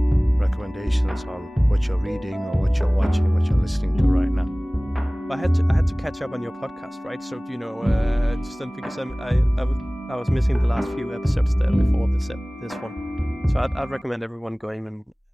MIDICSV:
0, 0, Header, 1, 5, 480
1, 0, Start_track
1, 0, Key_signature, 1, "minor"
1, 0, Tempo, 967742
1, 59, Time_signature, 4, 2, 24, 8
1, 6952, End_track
2, 0, Start_track
2, 0, Title_t, "Woodwind section"
2, 0, Program_c, 0, 71
2, 0, Note_on_c, 0, 66, 77
2, 0, Note_on_c, 0, 74, 71
2, 0, Note_on_c, 0, 81, 70
2, 0, Note_on_c, 0, 83, 72
2, 1479, Note_off_c, 0, 74, 0
2, 1479, Note_off_c, 0, 83, 0
2, 1481, Note_off_c, 0, 81, 0
2, 1498, Note_on_c, 0, 76, 69
2, 1499, Note_on_c, 0, 80, 64
2, 1499, Note_on_c, 0, 86, 83
2, 1958, Note_off_c, 0, 66, 0
2, 1974, Note_off_c, 0, 76, 0
2, 1974, Note_off_c, 0, 80, 0
2, 1974, Note_off_c, 0, 86, 0
2, 1978, Note_on_c, 0, 55, 82
2, 1978, Note_on_c, 0, 78, 76
2, 1978, Note_on_c, 0, 83, 79
2, 1978, Note_on_c, 0, 85, 87
2, 2854, Note_off_c, 0, 83, 0
2, 2938, Note_on_c, 0, 81, 74
2, 3879, Note_off_c, 0, 55, 0
2, 3879, Note_off_c, 0, 78, 0
2, 3879, Note_off_c, 0, 85, 0
2, 3889, Note_off_c, 0, 81, 0
2, 3897, Note_on_c, 0, 83, 77
2, 3898, Note_on_c, 0, 55, 82
2, 3898, Note_on_c, 0, 76, 76
2, 3898, Note_on_c, 0, 86, 89
2, 5799, Note_off_c, 0, 55, 0
2, 5799, Note_off_c, 0, 83, 0
2, 5818, Note_on_c, 0, 59, 87
2, 5819, Note_on_c, 0, 84, 73
2, 6952, Note_off_c, 0, 59, 0
2, 6952, Note_off_c, 0, 76, 0
2, 6952, Note_off_c, 0, 84, 0
2, 6952, Note_off_c, 0, 86, 0
2, 6952, End_track
3, 0, Start_track
3, 0, Title_t, "FM electric piano"
3, 0, Program_c, 1, 5
3, 0, Control_c, 1, 64, 127
3, 0, Note_on_c, 1, 57, 74
3, 0, Note_on_c, 1, 59, 72
3, 0, Note_on_c, 1, 62, 71
3, 0, Note_on_c, 1, 66, 85
3, 1022, Note_on_c, 1, 71, 60
3, 1143, Note_off_c, 1, 71, 0
3, 1152, Note_on_c, 1, 76, 68
3, 1378, Note_off_c, 1, 76, 0
3, 1391, Note_on_c, 1, 74, 66
3, 1469, Note_off_c, 1, 57, 0
3, 1476, Note_off_c, 1, 59, 0
3, 1484, Note_off_c, 1, 62, 0
3, 1492, Note_on_c, 1, 56, 73
3, 1498, Note_on_c, 1, 59, 68
3, 1504, Control_c, 1, 64, 0
3, 1506, Note_on_c, 1, 62, 71
3, 1507, Note_off_c, 1, 66, 0
3, 1513, Note_on_c, 1, 66, 86
3, 1598, Control_c, 1, 64, 127
3, 1618, Note_off_c, 1, 74, 0
3, 1959, Note_on_c, 1, 55, 73
3, 1968, Note_off_c, 1, 59, 0
3, 1974, Note_on_c, 1, 59, 68
3, 1975, Note_off_c, 1, 56, 0
3, 1982, Note_off_c, 1, 62, 0
3, 1986, Note_off_c, 1, 66, 0
3, 1986, Control_c, 1, 64, 0
3, 1988, Note_on_c, 1, 61, 70
3, 2003, Note_on_c, 1, 66, 82
3, 2072, Control_c, 1, 64, 127
3, 3869, Note_off_c, 1, 55, 0
3, 3876, Note_off_c, 1, 59, 0
3, 3880, Note_on_c, 1, 55, 74
3, 3883, Note_off_c, 1, 61, 0
3, 3891, Note_off_c, 1, 66, 0
3, 3894, Note_on_c, 1, 59, 70
3, 3906, Control_c, 1, 64, 0
3, 3908, Note_on_c, 1, 62, 65
3, 3923, Note_on_c, 1, 66, 82
3, 3993, Control_c, 1, 64, 127
3, 5309, Note_off_c, 1, 55, 0
3, 5316, Note_off_c, 1, 59, 0
3, 5324, Note_off_c, 1, 62, 0
3, 5331, Note_off_c, 1, 66, 0
3, 5331, Note_on_c, 1, 55, 60
3, 5339, Note_on_c, 1, 59, 53
3, 5346, Note_on_c, 1, 62, 52
3, 5354, Note_on_c, 1, 67, 65
3, 5794, Note_off_c, 1, 55, 0
3, 5800, Note_on_c, 1, 55, 77
3, 5808, Note_off_c, 1, 59, 0
3, 5814, Note_on_c, 1, 59, 70
3, 5822, Note_off_c, 1, 62, 0
3, 5826, Note_off_c, 1, 67, 0
3, 5826, Control_c, 1, 64, 0
3, 5829, Note_on_c, 1, 62, 69
3, 5843, Note_on_c, 1, 64, 82
3, 5914, Control_c, 1, 64, 127
3, 6952, Note_off_c, 1, 55, 0
3, 6952, Note_off_c, 1, 59, 0
3, 6952, Note_off_c, 1, 62, 0
3, 6952, Note_off_c, 1, 64, 0
3, 6952, End_track
4, 0, Start_track
4, 0, Title_t, "Analog synth bass"
4, 0, Program_c, 2, 38
4, 0, Note_on_c, 2, 35, 98
4, 245, Note_off_c, 2, 35, 0
4, 430, Note_on_c, 2, 35, 96
4, 527, Note_off_c, 2, 35, 0
4, 777, Note_on_c, 2, 33, 95
4, 991, Note_off_c, 2, 33, 0
4, 1259, Note_on_c, 2, 35, 93
4, 1500, Note_on_c, 2, 40, 99
4, 1507, Note_off_c, 2, 35, 0
4, 1712, Note_off_c, 2, 40, 0
4, 1739, Note_on_c, 2, 32, 92
4, 1952, Note_off_c, 2, 32, 0
4, 1979, Note_on_c, 2, 33, 104
4, 2192, Note_off_c, 2, 33, 0
4, 2350, Note_on_c, 2, 37, 97
4, 2447, Note_off_c, 2, 37, 0
4, 2700, Note_on_c, 2, 40, 95
4, 2912, Note_off_c, 2, 40, 0
4, 3899, Note_on_c, 2, 28, 102
4, 4112, Note_off_c, 2, 28, 0
4, 4509, Note_on_c, 2, 33, 49
4, 4553, Note_off_c, 2, 33, 0
4, 4617, Note_on_c, 2, 33, 98
4, 4831, Note_off_c, 2, 33, 0
4, 5099, Note_on_c, 2, 35, 96
4, 5312, Note_off_c, 2, 35, 0
4, 5580, Note_on_c, 2, 35, 93
4, 5792, Note_off_c, 2, 35, 0
4, 5819, Note_on_c, 2, 36, 105
4, 6032, Note_off_c, 2, 36, 0
4, 6430, Note_on_c, 2, 38, 49
4, 6474, Note_off_c, 2, 38, 0
4, 6541, Note_on_c, 2, 38, 85
4, 6753, Note_off_c, 2, 38, 0
4, 6952, End_track
5, 0, Start_track
5, 0, Title_t, "Drums"
5, 57, Note_on_c, 9, 42, 68
5, 58, Note_on_c, 9, 36, 108
5, 107, Note_off_c, 9, 36, 0
5, 107, Note_off_c, 9, 42, 0
5, 298, Note_on_c, 9, 42, 65
5, 347, Note_off_c, 9, 42, 0
5, 538, Note_on_c, 9, 42, 73
5, 544, Note_on_c, 9, 39, 106
5, 588, Note_off_c, 9, 42, 0
5, 593, Note_off_c, 9, 39, 0
5, 776, Note_on_c, 9, 36, 90
5, 776, Note_on_c, 9, 42, 64
5, 826, Note_off_c, 9, 36, 0
5, 826, Note_off_c, 9, 42, 0
5, 1019, Note_on_c, 9, 42, 72
5, 1068, Note_off_c, 9, 42, 0
5, 1256, Note_on_c, 9, 42, 80
5, 1258, Note_on_c, 9, 36, 101
5, 1306, Note_off_c, 9, 42, 0
5, 1308, Note_off_c, 9, 36, 0
5, 1392, Note_on_c, 9, 37, 94
5, 1442, Note_off_c, 9, 37, 0
5, 1498, Note_on_c, 9, 42, 66
5, 1505, Note_on_c, 9, 39, 108
5, 1548, Note_off_c, 9, 42, 0
5, 1555, Note_off_c, 9, 39, 0
5, 1738, Note_on_c, 9, 36, 102
5, 1738, Note_on_c, 9, 42, 84
5, 1787, Note_off_c, 9, 42, 0
5, 1788, Note_off_c, 9, 36, 0
5, 1978, Note_on_c, 9, 36, 109
5, 1978, Note_on_c, 9, 42, 75
5, 2028, Note_off_c, 9, 36, 0
5, 2028, Note_off_c, 9, 42, 0
5, 2218, Note_on_c, 9, 42, 62
5, 2267, Note_off_c, 9, 42, 0
5, 2458, Note_on_c, 9, 42, 72
5, 2464, Note_on_c, 9, 39, 104
5, 2508, Note_off_c, 9, 42, 0
5, 2513, Note_off_c, 9, 39, 0
5, 2696, Note_on_c, 9, 42, 62
5, 2746, Note_off_c, 9, 42, 0
5, 2827, Note_on_c, 9, 36, 84
5, 2877, Note_off_c, 9, 36, 0
5, 3898, Note_on_c, 9, 36, 113
5, 3898, Note_on_c, 9, 42, 74
5, 3899, Note_on_c, 9, 49, 101
5, 3948, Note_off_c, 9, 36, 0
5, 3948, Note_off_c, 9, 42, 0
5, 3948, Note_off_c, 9, 49, 0
5, 4138, Note_on_c, 9, 42, 66
5, 4187, Note_off_c, 9, 42, 0
5, 4379, Note_on_c, 9, 42, 72
5, 4384, Note_on_c, 9, 39, 106
5, 4429, Note_off_c, 9, 42, 0
5, 4434, Note_off_c, 9, 39, 0
5, 4617, Note_on_c, 9, 36, 92
5, 4617, Note_on_c, 9, 42, 63
5, 4666, Note_off_c, 9, 36, 0
5, 4666, Note_off_c, 9, 42, 0
5, 4859, Note_on_c, 9, 42, 79
5, 4909, Note_off_c, 9, 42, 0
5, 5097, Note_on_c, 9, 42, 76
5, 5099, Note_on_c, 9, 36, 104
5, 5146, Note_off_c, 9, 42, 0
5, 5148, Note_off_c, 9, 36, 0
5, 5233, Note_on_c, 9, 37, 88
5, 5283, Note_off_c, 9, 37, 0
5, 5339, Note_on_c, 9, 42, 70
5, 5346, Note_on_c, 9, 39, 117
5, 5388, Note_off_c, 9, 42, 0
5, 5395, Note_off_c, 9, 39, 0
5, 5578, Note_on_c, 9, 42, 84
5, 5579, Note_on_c, 9, 36, 101
5, 5628, Note_off_c, 9, 36, 0
5, 5628, Note_off_c, 9, 42, 0
5, 5818, Note_on_c, 9, 36, 106
5, 5818, Note_on_c, 9, 42, 77
5, 5868, Note_off_c, 9, 36, 0
5, 5868, Note_off_c, 9, 42, 0
5, 6058, Note_on_c, 9, 42, 66
5, 6108, Note_off_c, 9, 42, 0
5, 6300, Note_on_c, 9, 42, 71
5, 6305, Note_on_c, 9, 39, 104
5, 6349, Note_off_c, 9, 42, 0
5, 6355, Note_off_c, 9, 39, 0
5, 6537, Note_on_c, 9, 42, 65
5, 6587, Note_off_c, 9, 42, 0
5, 6667, Note_on_c, 9, 36, 90
5, 6717, Note_off_c, 9, 36, 0
5, 6779, Note_on_c, 9, 42, 76
5, 6829, Note_off_c, 9, 42, 0
5, 6952, End_track
0, 0, End_of_file